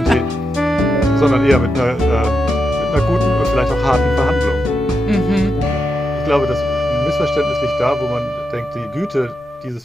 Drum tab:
CC |--------|--------|-------x|--------|
HH |xxxxxxxx|xxxxxxxx|xxxxxxx-|--------|
SD |r---r--r|--r---r-|r---r---|--------|
BD |o--oo--o|o--oo--o|o--oo--o|--------|

CC |--------|
HH |--------|
SD |--------|
BD |--------|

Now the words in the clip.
die, sondern eher mit einer, äh, mit einer guten und vielleicht auch harten Verhandlung. Mhm ich glaube, dass ein Missverständnis liegt da, wo man denkt, die Güte dieses